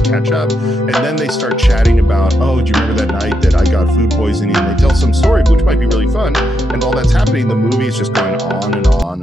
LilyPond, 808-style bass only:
\new Staff \with { instrumentName = "808-style bass" } { \clef bass \time 4/4 \key a \minor \tempo 4 = 133 a,2 r4. a,,8 | d,2.~ d,8 d,8~ | d,4. a,8 d,8 d,4 d,8 | a,,2.~ a,,8 a,8~ |
a,2 r4. a,,8 | }